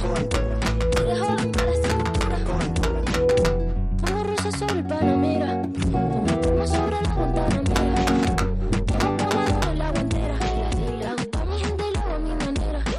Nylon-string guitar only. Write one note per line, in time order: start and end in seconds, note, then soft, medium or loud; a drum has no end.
0.00 1.26 A2 medium
0.00 0.34 B4 medium
0.34 0.65 C#5 medium
0.65 1.89 E3 soft
0.65 1.28 B4 medium
0.97 2.52 A3 soft
1.13 1.59 G#4 medium
1.28 2.50 A2 medium
1.28 1.43 A4 medium
1.43 1.90 B4 medium
1.75 2.06 G#4 medium
1.90 2.50 E3 soft
1.90 2.35 A4 medium
2.07 2.20 E4 soft
2.21 2.52 G#4 medium
2.35 2.50 F#4 medium
2.51 3.74 E3 medium
2.51 2.83 F#4 medium
2.68 3.74 D4 soft
2.83 3.02 A#4 medium
3.03 3.45 B4 medium
3.14 3.74 B2 medium
3.29 3.59 G4 medium
3.45 3.74 F#4 medium
3.59 3.75 E4 medium
3.75 4.37 F#2 medium
3.75 4.84 F#4 medium
4.07 4.22 C#4 soft
4.23 4.69 C#4 soft
4.39 6.24 F#2 soft
4.70 4.99 C#4 soft
4.85 4.98 F#4 soft
5.01 5.30 C#3 medium
5.01 5.31 F#3 medium
5.01 5.31 A#3 medium
5.01 5.31 C#4 medium
5.01 5.31 F#4 medium
5.32 5.46 F#3 medium
5.32 5.47 A#3 medium
5.32 5.47 C#4 medium
5.32 5.46 F#4 medium
5.48 5.62 A#3 soft
5.48 5.62 C#4 medium
5.48 5.62 F#4 soft
5.63 muted nylon-string guitar stroke medium
5.94 6.09 A#3 soft
5.94 6.09 C#4 medium
5.94 6.08 F#4 medium
6.10 6.24 A#3 soft
6.10 6.24 C#4 soft
6.10 6.24 F#4 soft
6.25 6.54 E3 medium
6.25 6.54 B3 medium
6.25 6.55 E4 medium
6.25 6.55 G4 medium
6.56 6.70 E3 medium
6.56 6.70 B3 medium
6.56 6.71 E4 medium
6.56 6.69 G4 medium
6.70 6.85 B3 soft
6.70 6.85 E4 medium
6.70 6.85 G4 medium
6.86 muted nylon-string guitar stroke medium
7.17 7.32 B3 soft
7.17 7.32 E4 medium
7.17 7.31 G4 medium
7.34 7.48 B3 soft
7.34 7.47 E4 soft
7.34 7.47 G4 soft
7.48 muted nylon-string guitar stroke medium
7.69 7.73 F#3 medium
7.69 7.73 A#3 soft
7.69 7.73 C#4 soft
7.69 7.74 F#4 soft
7.74 7.77 F#3 medium
7.74 7.77 A#3 medium
7.74 7.78 C#4 medium
7.74 7.78 F#4 medium
7.78 7.93 C#3 medium
7.78 7.93 F#3 medium
7.78 7.93 A#3 medium
7.78 7.93 C#4 medium
7.78 7.92 F#4 medium
7.93 8.07 A#3 soft
7.93 8.08 C#4 soft
7.93 8.08 F#4 medium
8.08 8.23 C#3 medium
8.08 8.23 F#3 medium
8.08 8.23 A#3 medium
8.08 8.23 C#4 medium
8.08 8.23 F#4 medium
8.24 8.40 A#3 soft
8.24 8.39 C#4 soft
8.24 8.39 F#4 soft
8.40 muted nylon-string guitar stroke medium
8.72 muted nylon-string guitar stroke medium
8.88 8.92 G3 soft
8.88 8.92 B3 soft
8.88 8.93 D4 soft
8.88 8.93 G4 soft
8.93 8.96 G3 medium
8.93 8.96 B3 medium
8.93 8.97 D4 medium
8.93 8.97 G4 medium
8.97 9.01 G3 medium
8.97 9.01 B3 medium
8.97 9.01 D4 medium
8.97 9.01 G4 medium
9.02 9.16 D3 medium
9.02 9.16 G3 medium
9.02 9.16 B3 medium
9.02 9.17 D4 medium
9.02 9.16 G4 medium
9.17 9.32 B3 soft
9.17 9.32 D4 soft
9.17 9.32 G4 soft
9.32 9.47 D3 medium
9.32 9.47 G3 medium
9.32 9.47 B3 medium
9.32 9.47 D4 medium
9.32 9.46 G4 loud
9.47 9.62 B3 soft
9.47 9.62 D4 soft
9.47 9.62 G4 soft
9.62 muted nylon-string guitar stroke medium
9.92 11.10 A2 medium
9.92 10.23 E4 medium
10.24 10.55 G#4 medium
10.40 10.70 F#4 medium
10.57 10.87 E4 medium
10.71 11.02 F#4 medium
10.87 11.10 E3 medium
10.87 11.10 G#4 medium
11.02 11.10 A4 medium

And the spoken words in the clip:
Con altura. Y de joven para la sepultura. Con altura. Pongo rosas sobre el Panamera. Pongo palmas sobre la Guantanamera. Llevo camarones la guantera. La hago pa' mi gente y lo hago a mi manera.